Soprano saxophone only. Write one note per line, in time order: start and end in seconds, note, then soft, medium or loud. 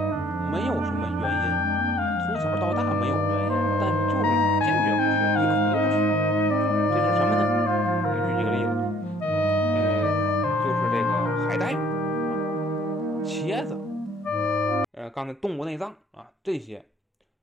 0.00 0.12 D#5 soft
1.24 2.00 G5 medium
1.98 2.37 F5 soft
2.35 2.75 D#5 medium
2.73 3.49 D5 medium
3.50 4.23 C5 medium
4.24 4.60 A#5 medium
4.61 5.00 G#5 medium
4.99 5.38 G5 medium
5.36 5.76 F5 medium
5.74 6.52 D#5 medium
6.51 7.68 D5 medium
7.67 8.07 C5 medium
8.05 8.83 A#4 soft
9.22 10.04 D#5 medium
10.03 10.45 D5 medium
10.43 11.28 C5 soft
11.26 11.69 A#4 soft
11.70 12.95 G4 soft
14.25 14.85 D5 medium